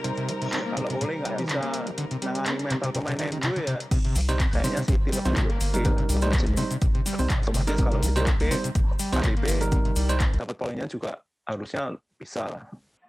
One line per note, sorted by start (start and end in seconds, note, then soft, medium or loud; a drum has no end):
0.00 3.87 C3 medium
0.00 3.87 G3 medium
0.00 3.87 D#4 medium
0.00 3.87 A#4 medium
0.04 0.12 C3 medium
0.04 3.89 G3 medium
0.04 3.89 D#4 medium
0.04 3.89 C5 medium
0.04 closed hi-hat medium
0.17 0.30 C3 medium
0.17 closed hi-hat soft
0.28 0.33 G3 medium
0.28 closed hi-hat medium
0.42 0.48 C3 medium
0.42 closed hi-hat medium
0.53 0.60 C4 medium
0.53 clap loud
0.53 closed hi-hat medium
0.66 0.75 A#3 medium
0.77 0.81 C3 loud
0.77 closed hi-hat medium
0.90 0.96 C3 medium
0.90 closed hi-hat medium
1.01 1.05 A#2 medium
1.01 closed hi-hat medium
1.25 1.40 G3 medium
1.25 closed hi-hat medium
1.38 1.51 D#3 loud
1.38 closed hi-hat medium
1.49 1.60 C3 medium
1.49 clap loud
1.49 closed hi-hat medium
1.63 1.88 A#3 medium
1.63 closed hi-hat soft
1.74 closed hi-hat medium
1.87 1.90 D3 medium
1.87 closed hi-hat soft
1.98 2.05 D3 medium
1.98 closed hi-hat medium
2.11 2.17 C3 medium
2.11 closed hi-hat soft
2.22 2.48 G3 medium
2.22 closed hi-hat medium
2.35 closed hi-hat medium
2.46 2.57 C4 medium
2.46 clap loud
2.46 closed hi-hat medium
2.59 closed hi-hat soft
2.70 2.75 C3 loud
2.70 clap medium
2.70 closed hi-hat medium
2.84 2.90 C3 medium
2.84 closed hi-hat medium
2.95 2.99 C3 medium
2.95 closed hi-hat medium
3.08 3.14 C3 medium
3.08 closed hi-hat soft
3.19 3.26 D#3 medium
3.19 closed hi-hat medium
3.32 3.38 D#3 medium
3.32 closed hi-hat medium
3.43 3.50 C3 loud
3.43 clap loud
3.43 closed hi-hat medium
3.56 3.60 D3 loud
3.56 closed hi-hat soft
3.67 3.74 C3 loud
3.67 closed hi-hat medium
3.80 closed hi-hat medium
3.91 3.99 C3 medium
3.91 kick loud
3.91 closed hi-hat medium
3.91 crash loud
3.91 high conga medium
3.91 cabasa soft
4.05 4.17 C3 medium
4.05 closed hi-hat soft
4.15 4.48 C2 loud
4.15 4.20 G3 medium
4.15 open hi-hat loud
4.15 cabasa medium
4.29 4.35 C3 medium
4.29 4.38 G3 loud
4.29 4.38 D#4 medium
4.29 4.38 C5 loud
4.29 snare soft
4.29 closed hi-hat medium
4.29 cabasa medium
4.40 4.47 C4 medium
4.40 kick loud
4.40 clap loud
4.40 closed hi-hat medium
4.40 cabasa soft
4.53 4.61 C2 medium
4.53 4.62 A#3 medium
4.53 open hi-hat medium
4.64 4.68 C3 loud
4.64 4.80 G3 medium
4.64 4.80 D#4 medium
4.64 4.80 C5 medium
4.64 snare soft
4.64 open hi-hat loud
4.64 high conga soft
4.64 cabasa medium
4.77 4.83 C3 medium
4.77 closed hi-hat medium
4.77 cabasa medium
4.88 4.98 G1 medium
4.88 4.93 A#2 loud
4.88 kick loud
4.88 closed hi-hat medium
4.88 cabasa soft
5.12 5.27 G3 medium
5.12 open hi-hat loud
5.12 cabasa medium
5.25 5.34 C2 loud
5.25 5.38 D#3 loud
5.25 5.34 G3 medium
5.25 5.34 D#4 medium
5.25 5.34 C5 loud
5.25 snare medium
5.25 closed hi-hat medium
5.25 high conga medium
5.25 cabasa soft
5.36 5.47 C3 medium
5.36 kick loud
5.36 clap loud
5.36 closed hi-hat medium
5.36 cabasa soft
5.50 5.75 A#3 medium
5.50 closed hi-hat soft
5.61 5.93 G1 loud
5.61 open hi-hat loud
5.61 cabasa medium
5.74 5.78 D3 medium
5.74 6.19 G3 medium
5.74 6.19 D#4 medium
5.74 6.19 A#4 loud
5.74 closed hi-hat medium
5.74 cabasa medium
5.85 5.92 D3 loud
5.85 kick loud
5.85 closed hi-hat medium
5.85 high conga medium
5.85 cabasa soft
5.98 6.04 C3 medium
5.98 closed hi-hat soft
6.09 6.41 C2 loud
6.09 6.35 G3 medium
6.09 open hi-hat loud
6.09 cabasa loud
6.21 6.31 G3 loud
6.21 6.31 D#4 medium
6.21 6.31 C5 loud
6.21 snare soft
6.21 closed hi-hat medium
6.21 cabasa medium
6.33 6.44 C4 medium
6.33 kick loud
6.33 clap loud
6.33 closed hi-hat medium
6.33 cabasa soft
6.46 6.55 C2 medium
6.46 closed hi-hat soft
6.57 6.62 C3 loud
6.57 6.74 G3 medium
6.57 6.74 D#4 medium
6.57 6.74 C5 medium
6.57 open hi-hat loud
6.57 high conga soft
6.57 cabasa loud
6.71 6.77 C3 medium
6.71 closed hi-hat medium
6.71 cabasa medium
6.82 6.92 G1 medium
6.82 6.86 C3 medium
6.82 kick loud
6.82 closed hi-hat medium
6.82 cabasa soft
6.95 7.01 C3 medium
6.95 closed hi-hat soft
7.06 7.21 G3 medium
7.06 snare soft
7.06 open hi-hat loud
7.06 cabasa loud
7.19 7.27 C2 loud
7.19 7.23 C3 medium
7.19 7.28 G3 medium
7.19 7.28 D#4 medium
7.19 7.28 C5 loud
7.19 open hi-hat medium
7.19 high conga medium
7.19 cabasa soft
7.30 7.41 C3 medium
7.30 kick loud
7.30 clap loud
7.30 closed hi-hat medium
7.30 cabasa soft
7.43 closed hi-hat soft
7.54 7.86 G1 loud
7.54 7.62 C3 loud
7.54 open hi-hat loud
7.54 cabasa loud
7.67 8.13 G3 medium
7.67 8.13 D#4 medium
7.67 8.13 A#4 loud
7.67 snare medium
7.67 closed hi-hat medium
7.67 cabasa soft
7.78 7.86 C3 medium
7.78 kick loud
7.78 closed hi-hat medium
7.78 high conga medium
7.78 cabasa soft
7.92 8.04 C3 medium
7.92 closed hi-hat soft
8.03 8.35 C2 loud
8.03 8.07 G3 medium
8.03 open hi-hat loud
8.03 cabasa loud
8.16 8.22 C3 medium
8.16 8.25 G3 loud
8.16 8.25 D#4 medium
8.16 8.25 C5 loud
8.16 snare soft
8.16 closed hi-hat medium
8.16 cabasa medium
8.27 8.34 C4 medium
8.27 kick loud
8.27 clap loud
8.27 closed hi-hat medium
8.27 cabasa soft
8.40 8.48 C2 medium
8.40 8.49 A#3 medium
8.40 open hi-hat medium
8.51 8.55 C3 loud
8.51 8.67 G3 medium
8.51 8.67 D#4 medium
8.51 8.67 C5 medium
8.51 snare soft
8.51 open hi-hat loud
8.51 high conga soft
8.51 cabasa medium
8.64 8.70 C3 medium
8.64 closed hi-hat medium
8.64 cabasa medium
8.75 8.85 G1 medium
8.75 8.80 A#2 loud
8.75 kick loud
8.75 closed hi-hat medium
8.75 cabasa soft
8.99 9.14 G3 medium
8.99 open hi-hat loud
8.99 cabasa loud
9.13 9.21 C2 medium
9.13 9.25 D#3 loud
9.13 9.21 G3 medium
9.13 9.21 D#4 medium
9.13 9.21 C5 loud
9.13 snare medium
9.13 closed hi-hat medium
9.13 high conga medium
9.13 cabasa medium
9.23 9.35 C3 medium
9.23 kick loud
9.23 clap loud
9.23 closed hi-hat medium
9.23 cabasa soft
9.37 9.62 A#3 medium
9.37 closed hi-hat soft
9.48 9.80 G1 loud
9.48 open hi-hat loud
9.48 cabasa medium
9.61 9.65 D3 medium
9.61 10.06 G3 medium
9.61 10.06 D#4 medium
9.61 10.06 A#4 loud
9.61 closed hi-hat soft
9.61 cabasa medium
9.72 9.79 D3 loud
9.72 kick loud
9.72 closed hi-hat medium
9.72 high conga medium
9.72 cabasa soft
9.85 9.91 C3 medium
9.85 closed hi-hat soft
9.96 10.28 C2 loud
9.96 10.22 G3 medium
9.96 open hi-hat loud
9.96 cabasa loud
10.09 10.18 G3 loud
10.09 10.18 D#4 medium
10.09 10.18 C5 loud
10.09 snare soft
10.09 closed hi-hat medium
10.09 cabasa medium
10.20 10.31 C4 medium
10.20 kick loud
10.20 clap loud
10.20 closed hi-hat medium
10.20 cabasa soft
10.34 10.39 C2 medium
10.34 closed hi-hat soft